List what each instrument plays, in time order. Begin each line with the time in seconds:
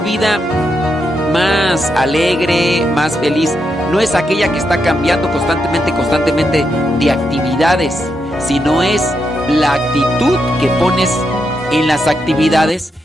Already playing: grand piano F#2 C#3 C#4 F#4 A#4 F#5 A#5, viola section F#3, french horn section A#3 C#4
0.00 cello section F4, grand piano C#5, flute section F5, violin section F5, oboe F5
0.16 double bass section F#2, bassoon A#3, cello section F#4, grand piano A#4, violin section C#5 F#5 A#5, clarinet C#5, oboe F#5, flute section F#5
0.32 grand piano C#4, cello section F4, oboe F5, flute section F5, violin section F5
0.48 double bass section D#2, bassoon A#3, viola section A#3, french horn section D#4, cello section F#4, clarinet D#5, violin section D#5 F#5 A#5, oboe F#5, flute section F#5
0.52 grand piano D#2
0.68 grand piano A#2
0.82 double bass section D#2, bassoon A#3, grand piano D#4, violin section D#5 A#5, clarinet D#5
0.98 cello section F4, violin section F5, flute section F5, oboe F5
1.04 grand piano F#4
1.14 double bass section D#2, bassoon A#3, cello section D#4, flute section D#5, violin section D#5 A#5, oboe D#5, clarinet D#5
1.18 grand piano A#4
1.34 grand piano D#5
1.47 double bass section D#2, viola section G#3, bassoon A#3, cello section C#4, violin section C#5 D#5 A#5, flute section C#5, oboe C#5, clarinet D#5
1.51 grand piano F#5
1.67 grand piano A#5
1.80 double bass section D#2, bassoon A#3, cello section B3, violin section B4 D#5 A#5, flute section B4, oboe B4, clarinet D#5, grand piano F#5
1.99 grand piano D#5
2.14 double bass section D#2, bassoon A#3, cello section D#4, grand piano A#4, violin section D#5 A#5, flute section D#5, oboe D#5, clarinet D#5
2.29 cello section B3, grand piano D#4, violin section B4, oboe B4, flute section B4
2.46 double bass section D#2, grand piano D#2, viola section F#3, bassoon A#3, cello section A#3, violin section A#4 D#5 A#5, flute section A#4, oboe A#4, clarinet D#5
2.65 grand piano A#2
2.79 double bass section D#2, bassoon A#3, grand piano D#4, violin section D#5 A#5, clarinet D#5
2.97 grand piano F#4
3.12 double bass section D#2, bassoon A#3, cello section B3, grand piano A#4, oboe B4, flute section B4, violin section B4 D#5 A#5, clarinet D#5
3.31 grand piano D#5
3.44 double bass section D#2, bassoon A#3, cello section C#4, oboe C#5, flute section C#5, violin section C#5 D#5 A#5, clarinet D#5, grand piano F#5
3.62 grand piano A#5
3.78 double bass section D#2, bassoon A#3, violin section D#5 A#5, clarinet D#5, grand piano F#5
3.95 grand piano D#5
4.10 double bass section D#2, bassoon A#3, cello section D#4, grand piano A#4, flute section D#5, oboe D#5, violin section D#5 A#5, clarinet D#5
4.27 grand piano D#4
4.43 grand piano A#1, double bass section A#1, viola section F3, bassoon G#3, french horn section G#3 D4, cello section F4, violin section D5 F5 G#5, clarinet D5, flute section F5, oboe F5
4.60 grand piano F2
4.75 double bass section A#1, bassoon G#3, viola section A#3, grand piano D4, violin section D5 G#5
4.79 clarinet D5
4.93 grand piano G#4
5.08 double bass section A#1, bassoon G#3, viola section G#3, grand piano A#4, violin section D5 G#5
5.12 clarinet D5
5.23 grand piano D5
5.41 double bass section A#1, viola section F3, bassoon G#3, violin section D5 G#5, clarinet D5, grand piano G#5
5.57 grand piano A#5
5.73 double bass section A#1, bassoon G#3, viola section A#3, violin section D5 G#5, grand piano G#5
5.78 clarinet D5
5.90 grand piano D5
6.06 double bass section A#1, bassoon G#3, viola section G#3, grand piano A#4, violin section D5 G#5
6.10 clarinet D5
6.22 grand piano D4
6.38 double bass section D#2, grand piano D#2, french horn section F#3 C#4, bassoon F#3, viola section A#3, violin section C#5 F#5, clarinet C#5
6.54 grand piano A#2
6.72 double bass section D#2, bassoon F#3, grand piano C#4, violin section C#5 F#5, clarinet C#5
6.88 grand piano F#4
7.03 double bass section D#2, bassoon F#3, grand piano A#4, violin section C#5 F#5
7.08 clarinet C#5
7.19 grand piano C#5
7.36 double bass section D#2, bassoon F#3, viola section C#4, violin section C#5 F#5, clarinet C#5, grand piano F#5
7.53 grand piano A#5
7.68 double bass section D#2, bassoon F#3, viola section G#3, violin section C#5 F#5, clarinet C#5, grand piano F#5
7.85 grand piano C#5
7.99 double bass section D#2, bassoon F#3, viola section A#3, grand piano A#4, violin section C#5 F#5, clarinet C#5
8.16 grand piano C#4
8.31 double bass section B1, grand piano B1, bassoon F#3, viola section B3, cello section F#4, clarinet D#5, violin section D#5 F#5, flute section F#5, oboe F#5
8.48 grand piano F#2
8.65 bassoon F#3, grand piano B3, viola section C#4, clarinet D#5
8.82 grand piano F#4
8.98 french horn section F#3 D#4, bassoon F#3, viola section B3, grand piano D#5, clarinet D#5
9.17 grand piano B4
9.34 bassoon F#3, cello section D#5, clarinet D#5, grand piano F#5, flute section D#6, oboe D#6
9.38 violin section D#6
9.51 grand piano D#6
9.68 bassoon F#3, grand piano F#5
9.72 clarinet D#5
9.84 grand piano B4
10.02 bassoon F#3, french horn section D#4, grand piano D#5, clarinet D#5
10.07 french horn section F#3
10.20 grand piano B3
10.35 grand piano B1, bassoon F#3, cello section C#5, clarinet D#5, violin section C#6, oboe C#6, flute section C#6
10.52 grand piano F#2
10.68 bassoon F#3, grand piano B3, clarinet D#5
10.85 grand piano F#4
11.00 bassoon F#3, french horn section F#3 D#4, clarinet D#5, grand piano D#5
11.17 grand piano B4
11.31 bassoon F#3, viola section G#3, cello section B4, clarinet D#5, grand piano F#5, oboe B5, violin section B5, flute section B5
11.50 grand piano D#6
11.64 bassoon F#3, viola section F#3, clarinet D#5, grand piano F#5
11.82 grand piano B4
11.97 bassoon F#3, french horn section F#3 D#4, viola section D#4, clarinet D#5, grand piano D#5
12.15 grand piano B3
12.28 double bass section C#2, grand piano C#2, bassoon F3, viola section C#4, cello section G#4, clarinet C#5, violin section C#5 F5 G#5, oboe G#5, flute section G#5
12.49 grand piano G#2
12.61 bassoon F3, grand piano G#3, viola section B3, clarinet C#5